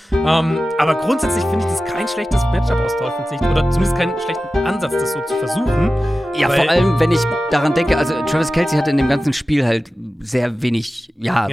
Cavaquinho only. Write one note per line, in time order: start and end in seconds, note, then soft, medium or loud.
0.12 0.48 G4 medium
0.12 0.49 A#4 medium
0.12 0.50 D#5 medium
0.12 0.50 G5 medium
0.50 0.86 G4 soft
0.50 0.86 A#4 soft
0.50 0.86 D#5 soft
0.50 0.87 G5 soft
0.87 1.22 G4 soft
0.87 1.22 A#4 soft
0.87 1.21 D#5 medium
0.87 1.22 G5 soft
1.22 1.59 F4 medium
1.22 1.58 A4 medium
1.22 1.58 C5 medium
1.22 1.59 D#5 medium
1.59 1.94 F4 soft
1.59 1.95 A4 medium
1.59 1.95 C5 soft
1.59 1.95 D#5 soft
1.94 2.31 F4 soft
1.94 2.32 A4 soft
1.94 2.32 C5 soft
1.94 2.32 D#5 medium
2.32 2.67 D4 medium
2.32 2.68 A#4 medium
2.32 2.68 D5 medium
2.32 2.68 F5 medium
2.68 3.02 D4 soft
2.68 3.03 A#4 medium
2.68 3.04 D5 soft
2.68 3.04 F5 soft
3.04 3.41 D4 medium
3.04 3.42 A#4 medium
3.04 3.42 D5 medium
3.04 3.42 F5 medium
3.42 3.78 F4 medium
3.42 3.78 A4 medium
3.42 3.79 C5 medium
3.42 3.80 F5 medium
3.79 4.15 F4 soft
3.79 4.16 A4 soft
3.79 4.16 C5 soft
3.79 4.17 F5 soft
4.17 4.35 F4 soft
4.17 4.36 A4 soft
4.17 4.35 C5 soft
4.17 4.34 F5 soft
4.35 4.54 A4 soft
4.35 4.55 C5 soft
4.35 4.54 F5 soft
4.54 4.90 G4 medium
4.54 4.91 A#4 medium
4.54 4.92 D#5 medium
4.54 4.92 G5 medium
4.91 5.28 G4 soft
4.91 5.29 A#4 soft
4.91 5.29 D#5 soft
4.91 5.29 G5 soft
5.29 5.47 G4 medium
5.29 5.48 A#4 soft
5.29 5.47 D#5 medium
5.29 5.47 G5 medium
5.48 5.67 A#4 soft
5.48 5.66 D#5 soft
5.48 5.66 G5 soft
5.66 6.00 G#4 medium
5.66 6.01 C5 medium
5.66 6.02 D#5 medium
5.66 6.02 G#5 medium
6.02 6.38 G#4 soft
6.02 6.38 C5 soft
6.02 6.38 D#5 soft
6.02 6.39 G#5 medium
6.39 6.75 G#4 medium
6.39 6.76 C5 medium
6.39 6.76 D#5 medium
6.39 6.76 G#5 medium
6.76 7.12 G#4 medium
6.76 7.14 A#4 medium
6.76 7.14 D5 medium
6.76 7.14 F5 medium
7.13 7.32 G#4 medium
7.13 7.31 A#4 medium
7.13 7.30 D5 medium
7.13 7.31 F5 soft
7.31 7.50 A#4 soft
7.31 7.50 D5 medium
7.31 7.50 F5 soft
7.51 7.69 G#4 medium
7.51 7.69 A#4 soft
7.51 7.69 D5 medium
7.51 7.69 F5 medium
7.70 7.86 A#4 soft
7.70 7.87 D5 soft
7.70 7.88 F5 soft
7.87 8.25 G4 medium
7.87 8.26 A#4 medium
7.87 8.26 D#5 medium
7.87 8.27 G5 medium
8.25 8.62 G4 soft
8.25 8.62 A#4 soft
8.25 8.63 D#5 medium
8.25 8.63 G5 soft
8.62 8.81 G4 soft
8.62 8.81 A#4 soft
8.62 8.81 D#5 medium
8.62 8.79 G5 medium
8.81 8.98 A#4 soft
8.81 8.99 D#5 soft
8.81 9.00 G5 soft
8.98 9.14 G4 medium
8.98 9.15 A#4 medium
8.98 9.15 D#5 medium
8.98 9.16 G5 medium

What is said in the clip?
Ähm, aber grundsätzlich finde ich das kein schlechtes Matchup aus Dolphins Sicht oder zumindest keinen schlechten Ansatz, das so zu versuchen. Ja, vor allem, wenn ich daran denke, also Travis Kelsey hatte in dem ganzen Spiel halt sehr wenig Yards.